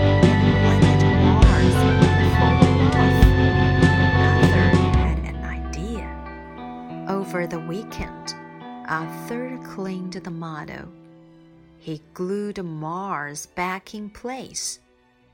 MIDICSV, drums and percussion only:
0, 0, Header, 1, 2, 480
1, 0, Start_track
1, 0, Key_signature, 1, "minor"
1, 0, Tempo, 600601
1, 1139, Time_signature, 3, 2, 24, 8
1, 4503, Tempo, 638978
1, 5943, Tempo, 714286
1, 6903, Tempo, 757576
1, 9761, End_track
2, 0, Start_track
2, 0, Title_t, "Drums"
2, 181, Note_on_c, 9, 38, 101
2, 181, Note_on_c, 9, 51, 93
2, 261, Note_off_c, 9, 38, 0
2, 261, Note_off_c, 9, 51, 0
2, 656, Note_on_c, 9, 38, 87
2, 656, Note_on_c, 9, 51, 84
2, 736, Note_off_c, 9, 38, 0
2, 736, Note_off_c, 9, 51, 0
2, 1135, Note_on_c, 9, 49, 123
2, 1138, Note_on_c, 9, 36, 125
2, 1215, Note_off_c, 9, 49, 0
2, 1218, Note_off_c, 9, 36, 0
2, 1613, Note_on_c, 9, 38, 92
2, 1613, Note_on_c, 9, 51, 88
2, 1693, Note_off_c, 9, 38, 0
2, 1693, Note_off_c, 9, 51, 0
2, 2094, Note_on_c, 9, 38, 101
2, 2094, Note_on_c, 9, 51, 80
2, 2174, Note_off_c, 9, 38, 0
2, 2174, Note_off_c, 9, 51, 0
2, 2336, Note_on_c, 9, 51, 85
2, 2416, Note_off_c, 9, 51, 0
2, 2576, Note_on_c, 9, 51, 90
2, 2577, Note_on_c, 9, 36, 114
2, 2656, Note_off_c, 9, 51, 0
2, 2657, Note_off_c, 9, 36, 0
2, 3056, Note_on_c, 9, 38, 90
2, 3056, Note_on_c, 9, 51, 89
2, 3136, Note_off_c, 9, 38, 0
2, 3136, Note_off_c, 9, 51, 0
2, 3541, Note_on_c, 9, 38, 90
2, 3541, Note_on_c, 9, 51, 94
2, 3621, Note_off_c, 9, 38, 0
2, 3621, Note_off_c, 9, 51, 0
2, 3782, Note_on_c, 9, 38, 77
2, 3861, Note_off_c, 9, 38, 0
2, 3945, Note_on_c, 9, 43, 104
2, 4025, Note_off_c, 9, 43, 0
2, 9761, End_track
0, 0, End_of_file